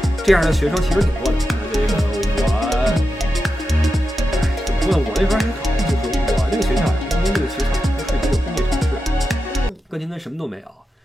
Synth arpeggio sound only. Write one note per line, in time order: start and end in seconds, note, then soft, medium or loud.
0.04 0.13 C#4 medium
0.18 0.21 A#4 loud
0.43 0.47 D#4 medium
0.67 0.69 A#3 medium
0.77 0.80 F#4 medium
0.91 0.97 C#4 medium
1.01 1.05 A#4 loud
1.25 1.32 D#4 medium
1.50 1.54 A#3 medium
1.64 1.67 F#4 medium
1.74 1.83 C#4 medium
1.89 1.91 A#4 loud
2.13 2.17 D#4 medium
2.38 2.40 A#3 medium
2.47 2.51 F#4 medium
2.62 2.68 C#4 medium
2.72 2.75 A#4 loud
2.96 3.02 D#4 medium
3.35 3.38 F4 medium
3.60 3.62 D#4 medium
3.84 3.88 D#4 medium
3.94 4.00 D#4 medium
4.18 4.22 A#3 medium
4.33 4.35 F#4 medium
4.43 4.52 C#4 medium
4.57 4.60 A#4 loud
4.82 4.86 D#4 medium
5.06 5.08 A#3 medium
5.16 5.20 F#4 medium
5.30 5.37 C#4 medium
5.40 5.44 A#4 loud
5.65 5.71 D#4 medium
5.89 5.93 A#3 medium
6.04 6.06 F#4 medium
6.14 6.22 C#4 medium
6.28 6.30 A#4 loud
6.52 6.56 D#4 medium
6.77 6.79 A#3 medium
6.87 6.90 F#4 medium
7.01 7.07 C#4 medium
7.11 7.15 A#4 loud
7.35 7.41 D#4 medium
7.60 7.63 A#3 medium
7.74 7.77 F#4 medium
7.84 7.93 C#4 medium
7.99 8.01 A#4 loud
8.23 8.27 D#4 medium
8.48 8.50 A#3 medium
8.57 8.61 F#4 medium
8.72 8.78 C#4 medium
8.82 8.85 A#4 loud
9.06 9.12 D#4 medium
9.31 9.34 A#3 medium
9.45 9.48 F#4 medium
9.55 9.64 C#4 medium